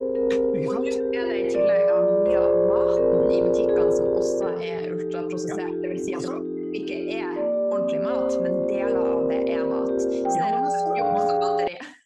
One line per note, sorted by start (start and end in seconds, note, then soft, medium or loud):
0.00 0.15 C4 medium
0.00 0.32 G4 soft
0.00 1.58 G#4 soft
0.00 0.15 A#4 medium
0.00 0.14 C5 medium
0.15 1.53 C4 soft
0.15 0.48 A#4 medium
0.32 0.60 G4 soft
0.49 0.78 A#4 soft
0.67 0.96 G4 soft
0.83 1.13 A#4 soft
1.00 1.30 G4 soft
1.19 1.38 F4 soft
1.36 1.55 A#4 soft
1.54 2.93 F3 medium
1.54 2.26 D5 medium
1.72 2.01 G#4 soft
1.90 2.19 F4 soft
2.08 2.37 G#4 soft
2.25 2.55 F4 soft
2.25 2.98 C5 medium
2.42 2.72 G#4 soft
2.62 2.80 G4 soft
2.79 3.08 G#4 soft
2.97 3.26 C4 soft
2.97 3.69 A#4 medium
3.14 3.44 G#4 soft
3.33 3.62 F4 soft
3.50 3.68 G#4 soft
3.69 3.98 F4 soft
3.69 3.87 G#4 medium
3.88 4.17 G#4 soft
4.06 4.24 G4 soft
4.24 4.42 G#4 soft
4.42 5.86 F3 medium
4.42 7.01 A4 medium
4.61 4.91 G4 soft
4.80 5.09 D#4 soft
4.99 5.28 G4 soft
5.17 5.46 D#4 soft
5.34 5.64 G4 soft
5.52 5.71 F4 soft
5.71 6.01 G4 soft
5.90 6.20 C4 soft
6.09 6.38 G4 soft
6.27 6.57 D#4 soft
6.45 6.75 G4 soft
6.63 6.93 D#4 soft
6.83 7.12 G4 soft
7.00 7.19 F4 soft
7.18 7.37 G4 soft
7.36 8.77 A#3 medium
7.36 8.09 D5 medium
7.53 7.84 G4 soft
7.72 8.02 C4 soft
7.90 8.20 G4 soft
8.09 8.38 C4 soft
8.09 8.81 C5 medium
8.27 8.56 G4 soft
8.45 8.63 F4 soft
8.63 8.92 G4 soft
8.81 9.10 C4 soft
8.81 9.90 A#4 medium
8.99 9.28 G4 soft
9.17 9.46 C4 soft
9.36 9.65 G4 soft
9.53 9.83 C4 soft
9.71 9.88 G4 soft
9.89 10.08 F4 soft
9.89 10.06 G4 medium
10.08 10.27 G4 soft
10.25 11.65 F3 medium
10.25 10.98 G5 medium
10.44 10.73 G#4 soft
10.63 10.92 D5 soft
10.81 11.09 G#4 soft
10.98 11.27 D4 soft
10.98 11.68 F5 medium
11.15 11.44 G#4 soft
11.34 11.52 G4 soft
11.52 11.68 G#4 soft